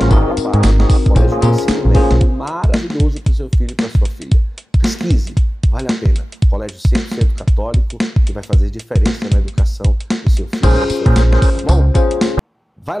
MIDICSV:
0, 0, Header, 1, 6, 480
1, 0, Start_track
1, 0, Key_signature, -5, "minor"
1, 0, Tempo, 526316
1, 98, Time_signature, 4, 2, 24, 8
1, 11302, End_track
2, 0, Start_track
2, 0, Title_t, "Tine electric piano"
2, 0, Program_c, 0, 4
2, 0, Control_c, 0, 64, 127
2, 0, Note_on_c, 0, 61, 78
2, 0, Note_on_c, 0, 65, 66
2, 0, Note_on_c, 0, 68, 64
2, 0, Note_on_c, 0, 70, 102
2, 0, Note_on_c, 0, 72, 77
2, 95, Note_on_c, 0, 60, 94
2, 98, Note_on_c, 0, 63, 86
2, 104, Note_on_c, 0, 66, 82
2, 106, Note_off_c, 0, 70, 0
2, 106, Note_on_c, 0, 70, 98
2, 111, Control_c, 0, 64, 0
2, 115, Note_off_c, 0, 61, 0
2, 116, Note_off_c, 0, 65, 0
2, 118, Note_off_c, 0, 68, 0
2, 119, Note_off_c, 0, 72, 0
2, 250, Control_c, 0, 64, 127
2, 985, Note_off_c, 0, 60, 0
2, 986, Note_off_c, 0, 63, 0
2, 989, Note_off_c, 0, 66, 0
2, 990, Note_off_c, 0, 70, 0
2, 1052, Note_on_c, 0, 61, 93
2, 1056, Note_on_c, 0, 65, 81
2, 1059, Note_on_c, 0, 68, 78
2, 1063, Note_on_c, 0, 72, 96
2, 1069, Control_c, 0, 64, 0
2, 1222, Control_c, 0, 64, 127
2, 1277, Note_off_c, 0, 61, 0
2, 1279, Note_off_c, 0, 65, 0
2, 1281, Note_off_c, 0, 68, 0
2, 1283, Note_off_c, 0, 72, 0
2, 1293, Note_on_c, 0, 61, 95
2, 1296, Note_on_c, 0, 65, 82
2, 1301, Note_on_c, 0, 68, 83
2, 1303, Note_on_c, 0, 70, 107
2, 1740, Note_off_c, 0, 61, 0
2, 1742, Note_off_c, 0, 65, 0
2, 1744, Note_off_c, 0, 68, 0
2, 1745, Note_off_c, 0, 70, 0
2, 1772, Note_on_c, 0, 61, 79
2, 1776, Note_on_c, 0, 65, 66
2, 1780, Note_on_c, 0, 68, 67
2, 1784, Note_on_c, 0, 72, 81
2, 1997, Note_off_c, 0, 61, 0
2, 1999, Note_off_c, 0, 65, 0
2, 2002, Note_off_c, 0, 68, 0
2, 2003, Note_off_c, 0, 72, 0
2, 2029, Control_c, 0, 64, 0
2, 9693, Note_on_c, 0, 61, 85
2, 9697, Note_on_c, 0, 65, 82
2, 9700, Note_on_c, 0, 68, 80
2, 9704, Note_on_c, 0, 72, 102
2, 9875, Control_c, 0, 64, 127
2, 10584, Note_off_c, 0, 61, 0
2, 10586, Note_off_c, 0, 65, 0
2, 10587, Note_off_c, 0, 68, 0
2, 10589, Note_off_c, 0, 72, 0
2, 10892, Note_on_c, 0, 61, 96
2, 10895, Note_on_c, 0, 65, 85
2, 10899, Note_on_c, 0, 68, 88
2, 10903, Note_on_c, 0, 72, 96
2, 11302, Note_off_c, 0, 61, 0
2, 11302, Note_off_c, 0, 65, 0
2, 11302, Note_off_c, 0, 68, 0
2, 11302, Note_off_c, 0, 72, 0
2, 11302, End_track
3, 0, Start_track
3, 0, Title_t, "Tonewheel organ"
3, 0, Program_c, 1, 16
3, 1, Note_on_c, 1, 61, 78
3, 4, Note_on_c, 1, 65, 73
3, 6, Note_on_c, 1, 66, 72
3, 8, Note_on_c, 1, 70, 87
3, 89, Note_off_c, 1, 66, 0
3, 95, Note_on_c, 1, 60, 92
3, 97, Note_on_c, 1, 63, 83
3, 100, Note_on_c, 1, 66, 84
3, 102, Note_on_c, 1, 68, 99
3, 163, Note_off_c, 1, 61, 0
3, 165, Note_off_c, 1, 65, 0
3, 166, Note_off_c, 1, 70, 0
3, 287, Note_off_c, 1, 60, 0
3, 288, Note_off_c, 1, 63, 0
3, 289, Note_off_c, 1, 66, 0
3, 290, Note_off_c, 1, 68, 0
3, 480, Note_on_c, 1, 60, 76
3, 481, Note_on_c, 1, 63, 68
3, 482, Note_on_c, 1, 66, 66
3, 484, Note_on_c, 1, 68, 84
3, 643, Note_off_c, 1, 60, 0
3, 643, Note_off_c, 1, 63, 0
3, 644, Note_off_c, 1, 66, 0
3, 645, Note_off_c, 1, 68, 0
3, 720, Note_on_c, 1, 60, 75
3, 723, Note_on_c, 1, 63, 68
3, 724, Note_on_c, 1, 66, 68
3, 726, Note_on_c, 1, 68, 80
3, 882, Note_off_c, 1, 60, 0
3, 884, Note_off_c, 1, 63, 0
3, 885, Note_off_c, 1, 66, 0
3, 886, Note_off_c, 1, 68, 0
3, 1200, Note_on_c, 1, 58, 80
3, 1202, Note_on_c, 1, 61, 73
3, 1204, Note_on_c, 1, 65, 73
3, 1205, Note_on_c, 1, 68, 88
3, 1362, Note_off_c, 1, 58, 0
3, 1364, Note_off_c, 1, 61, 0
3, 1365, Note_off_c, 1, 65, 0
3, 1365, Note_off_c, 1, 68, 0
3, 1771, Note_on_c, 1, 58, 72
3, 1774, Note_on_c, 1, 61, 67
3, 1775, Note_on_c, 1, 65, 72
3, 1777, Note_on_c, 1, 68, 89
3, 1965, Note_off_c, 1, 58, 0
3, 1966, Note_off_c, 1, 61, 0
3, 1967, Note_off_c, 1, 65, 0
3, 1968, Note_off_c, 1, 68, 0
3, 9694, Note_on_c, 1, 61, 95
3, 9696, Note_on_c, 1, 68, 82
3, 9697, Note_on_c, 1, 70, 89
3, 9698, Note_on_c, 1, 72, 99
3, 9886, Note_off_c, 1, 61, 0
3, 9887, Note_off_c, 1, 68, 0
3, 9888, Note_off_c, 1, 70, 0
3, 9888, Note_off_c, 1, 72, 0
3, 10081, Note_on_c, 1, 61, 74
3, 10083, Note_on_c, 1, 68, 76
3, 10085, Note_on_c, 1, 70, 74
3, 10087, Note_on_c, 1, 72, 82
3, 10243, Note_off_c, 1, 61, 0
3, 10244, Note_off_c, 1, 68, 0
3, 10245, Note_off_c, 1, 70, 0
3, 10246, Note_off_c, 1, 72, 0
3, 10321, Note_on_c, 1, 61, 75
3, 10323, Note_on_c, 1, 68, 73
3, 10325, Note_on_c, 1, 70, 70
3, 10327, Note_on_c, 1, 72, 78
3, 10483, Note_off_c, 1, 61, 0
3, 10484, Note_off_c, 1, 68, 0
3, 10485, Note_off_c, 1, 70, 0
3, 10486, Note_off_c, 1, 72, 0
3, 11302, End_track
4, 0, Start_track
4, 0, Title_t, "Picked electric bass"
4, 0, Program_c, 2, 34
4, 11, Note_on_c, 2, 33, 84
4, 79, Note_off_c, 2, 33, 0
4, 101, Note_on_c, 2, 32, 104
4, 211, Note_off_c, 2, 32, 0
4, 490, Note_on_c, 2, 44, 91
4, 558, Note_off_c, 2, 44, 0
4, 582, Note_on_c, 2, 32, 97
4, 761, Note_off_c, 2, 32, 0
4, 1059, Note_on_c, 2, 34, 114
4, 1170, Note_off_c, 2, 34, 0
4, 1304, Note_on_c, 2, 46, 98
4, 1413, Note_off_c, 2, 46, 0
4, 1688, Note_on_c, 2, 34, 79
4, 1757, Note_off_c, 2, 34, 0
4, 1927, Note_on_c, 2, 35, 79
4, 1997, Note_off_c, 2, 35, 0
4, 9699, Note_on_c, 2, 34, 107
4, 9810, Note_off_c, 2, 34, 0
4, 10088, Note_on_c, 2, 46, 96
4, 10157, Note_off_c, 2, 46, 0
4, 10182, Note_on_c, 2, 34, 86
4, 10362, Note_off_c, 2, 34, 0
4, 10662, Note_on_c, 2, 37, 110
4, 10841, Note_off_c, 2, 37, 0
4, 11302, End_track
5, 0, Start_track
5, 0, Title_t, "Muted picked electric bass strokes"
5, 344, Note_on_c, 9, 29, 50
5, 435, Note_off_c, 9, 29, 0
5, 1541, Note_on_c, 9, 29, 45
5, 1632, Note_off_c, 9, 29, 0
5, 9944, Note_on_c, 9, 29, 51
5, 10035, Note_off_c, 9, 29, 0
5, 11302, End_track
6, 0, Start_track
6, 0, Title_t, "Drums"
6, 6, Note_on_c, 9, 38, 74
6, 8, Note_on_c, 9, 42, 56
6, 97, Note_off_c, 9, 38, 0
6, 98, Note_off_c, 9, 42, 0
6, 98, Note_on_c, 9, 42, 65
6, 98, Note_on_c, 9, 54, 78
6, 99, Note_on_c, 9, 36, 127
6, 189, Note_off_c, 9, 42, 0
6, 189, Note_off_c, 9, 54, 0
6, 191, Note_off_c, 9, 36, 0
6, 338, Note_on_c, 9, 42, 74
6, 339, Note_on_c, 9, 54, 70
6, 429, Note_off_c, 9, 42, 0
6, 431, Note_off_c, 9, 54, 0
6, 488, Note_on_c, 9, 42, 62
6, 578, Note_off_c, 9, 42, 0
6, 578, Note_on_c, 9, 42, 81
6, 578, Note_on_c, 9, 54, 102
6, 580, Note_on_c, 9, 38, 124
6, 580, Note_on_c, 9, 39, 86
6, 669, Note_off_c, 9, 42, 0
6, 669, Note_off_c, 9, 54, 0
6, 671, Note_off_c, 9, 38, 0
6, 671, Note_off_c, 9, 39, 0
6, 728, Note_on_c, 9, 38, 60
6, 818, Note_on_c, 9, 36, 104
6, 818, Note_on_c, 9, 46, 78
6, 820, Note_off_c, 9, 38, 0
6, 820, Note_on_c, 9, 54, 75
6, 909, Note_off_c, 9, 36, 0
6, 909, Note_off_c, 9, 46, 0
6, 911, Note_off_c, 9, 54, 0
6, 967, Note_on_c, 9, 42, 57
6, 969, Note_on_c, 9, 36, 91
6, 1057, Note_off_c, 9, 36, 0
6, 1057, Note_on_c, 9, 36, 95
6, 1058, Note_off_c, 9, 42, 0
6, 1058, Note_on_c, 9, 42, 79
6, 1058, Note_on_c, 9, 54, 69
6, 1148, Note_off_c, 9, 36, 0
6, 1149, Note_off_c, 9, 42, 0
6, 1150, Note_off_c, 9, 54, 0
6, 1298, Note_on_c, 9, 42, 78
6, 1298, Note_on_c, 9, 54, 64
6, 1389, Note_off_c, 9, 42, 0
6, 1389, Note_off_c, 9, 54, 0
6, 1444, Note_on_c, 9, 42, 61
6, 1535, Note_off_c, 9, 42, 0
6, 1535, Note_on_c, 9, 38, 108
6, 1538, Note_on_c, 9, 54, 94
6, 1539, Note_on_c, 9, 39, 99
6, 1539, Note_on_c, 9, 42, 65
6, 1626, Note_off_c, 9, 38, 0
6, 1629, Note_off_c, 9, 54, 0
6, 1630, Note_off_c, 9, 39, 0
6, 1630, Note_off_c, 9, 42, 0
6, 1776, Note_on_c, 9, 46, 72
6, 1778, Note_on_c, 9, 36, 96
6, 1867, Note_off_c, 9, 46, 0
6, 1870, Note_off_c, 9, 36, 0
6, 1921, Note_on_c, 9, 38, 67
6, 1924, Note_on_c, 9, 42, 55
6, 2013, Note_off_c, 9, 38, 0
6, 2015, Note_off_c, 9, 42, 0
6, 2015, Note_on_c, 9, 42, 57
6, 2018, Note_on_c, 9, 36, 114
6, 2106, Note_off_c, 9, 42, 0
6, 2109, Note_off_c, 9, 36, 0
6, 2256, Note_on_c, 9, 42, 62
6, 2347, Note_off_c, 9, 42, 0
6, 2404, Note_on_c, 9, 42, 52
6, 2406, Note_on_c, 9, 36, 88
6, 2495, Note_off_c, 9, 42, 0
6, 2495, Note_on_c, 9, 42, 72
6, 2497, Note_off_c, 9, 36, 0
6, 2498, Note_on_c, 9, 38, 111
6, 2587, Note_off_c, 9, 42, 0
6, 2589, Note_off_c, 9, 38, 0
6, 2646, Note_on_c, 9, 38, 54
6, 2735, Note_on_c, 9, 42, 66
6, 2736, Note_on_c, 9, 36, 88
6, 2737, Note_off_c, 9, 38, 0
6, 2826, Note_off_c, 9, 42, 0
6, 2827, Note_off_c, 9, 36, 0
6, 2886, Note_on_c, 9, 42, 47
6, 2976, Note_off_c, 9, 42, 0
6, 2976, Note_on_c, 9, 36, 89
6, 2976, Note_on_c, 9, 42, 72
6, 3067, Note_off_c, 9, 36, 0
6, 3068, Note_off_c, 9, 42, 0
6, 3217, Note_on_c, 9, 42, 71
6, 3219, Note_on_c, 9, 36, 84
6, 3308, Note_off_c, 9, 42, 0
6, 3310, Note_off_c, 9, 36, 0
6, 3362, Note_on_c, 9, 42, 56
6, 3453, Note_off_c, 9, 42, 0
6, 3454, Note_on_c, 9, 38, 100
6, 3458, Note_on_c, 9, 42, 62
6, 3545, Note_off_c, 9, 38, 0
6, 3549, Note_off_c, 9, 42, 0
6, 3602, Note_on_c, 9, 36, 90
6, 3694, Note_off_c, 9, 36, 0
6, 3696, Note_on_c, 9, 42, 67
6, 3788, Note_off_c, 9, 42, 0
6, 3845, Note_on_c, 9, 42, 49
6, 3935, Note_off_c, 9, 42, 0
6, 3935, Note_on_c, 9, 42, 61
6, 3937, Note_on_c, 9, 36, 124
6, 4027, Note_off_c, 9, 42, 0
6, 4028, Note_off_c, 9, 36, 0
6, 4175, Note_on_c, 9, 42, 60
6, 4266, Note_off_c, 9, 42, 0
6, 4324, Note_on_c, 9, 42, 54
6, 4325, Note_on_c, 9, 36, 89
6, 4415, Note_off_c, 9, 42, 0
6, 4415, Note_on_c, 9, 42, 72
6, 4416, Note_off_c, 9, 36, 0
6, 4417, Note_on_c, 9, 38, 114
6, 4506, Note_off_c, 9, 42, 0
6, 4508, Note_off_c, 9, 38, 0
6, 4566, Note_on_c, 9, 38, 56
6, 4656, Note_on_c, 9, 36, 91
6, 4657, Note_on_c, 9, 42, 73
6, 4658, Note_off_c, 9, 38, 0
6, 4748, Note_off_c, 9, 36, 0
6, 4748, Note_off_c, 9, 42, 0
6, 4807, Note_on_c, 9, 42, 49
6, 4896, Note_on_c, 9, 36, 83
6, 4898, Note_off_c, 9, 42, 0
6, 4898, Note_on_c, 9, 42, 70
6, 4987, Note_off_c, 9, 36, 0
6, 4990, Note_off_c, 9, 42, 0
6, 5138, Note_on_c, 9, 42, 68
6, 5140, Note_on_c, 9, 36, 86
6, 5229, Note_off_c, 9, 42, 0
6, 5231, Note_off_c, 9, 36, 0
6, 5284, Note_on_c, 9, 42, 56
6, 5373, Note_on_c, 9, 38, 95
6, 5375, Note_off_c, 9, 42, 0
6, 5377, Note_on_c, 9, 42, 61
6, 5465, Note_off_c, 9, 38, 0
6, 5468, Note_off_c, 9, 42, 0
6, 5523, Note_on_c, 9, 36, 94
6, 5614, Note_off_c, 9, 36, 0
6, 5616, Note_on_c, 9, 42, 71
6, 5707, Note_off_c, 9, 42, 0
6, 5767, Note_on_c, 9, 42, 47
6, 5857, Note_off_c, 9, 42, 0
6, 5857, Note_on_c, 9, 42, 58
6, 5859, Note_on_c, 9, 36, 109
6, 5948, Note_off_c, 9, 42, 0
6, 5950, Note_off_c, 9, 36, 0
6, 6099, Note_on_c, 9, 42, 66
6, 6190, Note_off_c, 9, 42, 0
6, 6246, Note_on_c, 9, 42, 57
6, 6247, Note_on_c, 9, 36, 89
6, 6337, Note_off_c, 9, 42, 0
6, 6338, Note_off_c, 9, 36, 0
6, 6338, Note_on_c, 9, 42, 75
6, 6341, Note_on_c, 9, 38, 108
6, 6430, Note_off_c, 9, 42, 0
6, 6432, Note_off_c, 9, 38, 0
6, 6489, Note_on_c, 9, 38, 56
6, 6578, Note_on_c, 9, 36, 93
6, 6579, Note_on_c, 9, 42, 72
6, 6580, Note_off_c, 9, 38, 0
6, 6669, Note_off_c, 9, 36, 0
6, 6670, Note_off_c, 9, 42, 0
6, 6731, Note_on_c, 9, 42, 46
6, 6818, Note_on_c, 9, 36, 92
6, 6821, Note_off_c, 9, 42, 0
6, 6821, Note_on_c, 9, 42, 68
6, 6909, Note_off_c, 9, 36, 0
6, 6912, Note_off_c, 9, 42, 0
6, 7058, Note_on_c, 9, 42, 70
6, 7061, Note_on_c, 9, 36, 82
6, 7149, Note_off_c, 9, 42, 0
6, 7152, Note_off_c, 9, 36, 0
6, 7207, Note_on_c, 9, 42, 55
6, 7298, Note_off_c, 9, 42, 0
6, 7298, Note_on_c, 9, 38, 100
6, 7302, Note_on_c, 9, 42, 60
6, 7389, Note_off_c, 9, 38, 0
6, 7393, Note_off_c, 9, 42, 0
6, 7445, Note_on_c, 9, 36, 98
6, 7536, Note_off_c, 9, 36, 0
6, 7541, Note_on_c, 9, 42, 67
6, 7632, Note_off_c, 9, 42, 0
6, 7691, Note_on_c, 9, 42, 48
6, 7780, Note_off_c, 9, 42, 0
6, 7780, Note_on_c, 9, 36, 117
6, 7780, Note_on_c, 9, 42, 58
6, 7871, Note_off_c, 9, 36, 0
6, 7871, Note_off_c, 9, 42, 0
6, 8020, Note_on_c, 9, 42, 66
6, 8112, Note_off_c, 9, 42, 0
6, 8167, Note_on_c, 9, 36, 91
6, 8168, Note_on_c, 9, 42, 57
6, 8259, Note_off_c, 9, 36, 0
6, 8259, Note_off_c, 9, 42, 0
6, 8259, Note_on_c, 9, 42, 74
6, 8261, Note_on_c, 9, 38, 109
6, 8350, Note_off_c, 9, 42, 0
6, 8352, Note_off_c, 9, 38, 0
6, 8407, Note_on_c, 9, 38, 61
6, 8496, Note_on_c, 9, 36, 102
6, 8497, Note_on_c, 9, 42, 75
6, 8498, Note_off_c, 9, 38, 0
6, 8588, Note_off_c, 9, 36, 0
6, 8588, Note_off_c, 9, 42, 0
6, 8646, Note_on_c, 9, 42, 50
6, 8736, Note_off_c, 9, 42, 0
6, 8736, Note_on_c, 9, 36, 88
6, 8736, Note_on_c, 9, 42, 64
6, 8827, Note_off_c, 9, 36, 0
6, 8828, Note_off_c, 9, 42, 0
6, 8978, Note_on_c, 9, 42, 75
6, 8980, Note_on_c, 9, 36, 87
6, 9069, Note_off_c, 9, 42, 0
6, 9071, Note_off_c, 9, 36, 0
6, 9124, Note_on_c, 9, 42, 52
6, 9215, Note_on_c, 9, 38, 97
6, 9216, Note_off_c, 9, 42, 0
6, 9219, Note_on_c, 9, 42, 63
6, 9306, Note_off_c, 9, 38, 0
6, 9310, Note_off_c, 9, 42, 0
6, 9362, Note_on_c, 9, 36, 99
6, 9454, Note_off_c, 9, 36, 0
6, 9456, Note_on_c, 9, 42, 71
6, 9547, Note_off_c, 9, 42, 0
6, 9605, Note_on_c, 9, 38, 67
6, 9607, Note_on_c, 9, 42, 50
6, 9696, Note_off_c, 9, 38, 0
6, 9698, Note_off_c, 9, 42, 0
6, 9698, Note_on_c, 9, 36, 127
6, 9698, Note_on_c, 9, 42, 66
6, 9698, Note_on_c, 9, 49, 104
6, 9698, Note_on_c, 9, 54, 78
6, 9790, Note_off_c, 9, 36, 0
6, 9790, Note_off_c, 9, 42, 0
6, 9790, Note_off_c, 9, 49, 0
6, 9790, Note_off_c, 9, 54, 0
6, 9939, Note_on_c, 9, 42, 72
6, 9941, Note_on_c, 9, 54, 65
6, 10030, Note_off_c, 9, 42, 0
6, 10032, Note_off_c, 9, 54, 0
6, 10086, Note_on_c, 9, 36, 99
6, 10087, Note_on_c, 9, 42, 61
6, 10177, Note_off_c, 9, 36, 0
6, 10177, Note_off_c, 9, 42, 0
6, 10177, Note_on_c, 9, 42, 77
6, 10177, Note_on_c, 9, 54, 107
6, 10179, Note_on_c, 9, 38, 113
6, 10268, Note_off_c, 9, 42, 0
6, 10268, Note_off_c, 9, 54, 0
6, 10270, Note_off_c, 9, 38, 0
6, 10329, Note_on_c, 9, 38, 66
6, 10417, Note_on_c, 9, 36, 108
6, 10417, Note_on_c, 9, 46, 83
6, 10420, Note_off_c, 9, 38, 0
6, 10420, Note_on_c, 9, 54, 68
6, 10508, Note_off_c, 9, 36, 0
6, 10509, Note_off_c, 9, 46, 0
6, 10511, Note_off_c, 9, 54, 0
6, 10569, Note_on_c, 9, 42, 58
6, 10659, Note_off_c, 9, 42, 0
6, 10659, Note_on_c, 9, 42, 77
6, 10659, Note_on_c, 9, 54, 72
6, 10750, Note_off_c, 9, 42, 0
6, 10750, Note_off_c, 9, 54, 0
6, 10899, Note_on_c, 9, 42, 78
6, 10899, Note_on_c, 9, 54, 66
6, 10900, Note_on_c, 9, 36, 84
6, 10990, Note_off_c, 9, 42, 0
6, 10990, Note_off_c, 9, 54, 0
6, 10991, Note_off_c, 9, 36, 0
6, 11044, Note_on_c, 9, 42, 60
6, 11136, Note_off_c, 9, 42, 0
6, 11138, Note_on_c, 9, 38, 108
6, 11141, Note_on_c, 9, 54, 88
6, 11142, Note_on_c, 9, 42, 63
6, 11229, Note_off_c, 9, 38, 0
6, 11233, Note_off_c, 9, 42, 0
6, 11233, Note_off_c, 9, 54, 0
6, 11302, End_track
0, 0, End_of_file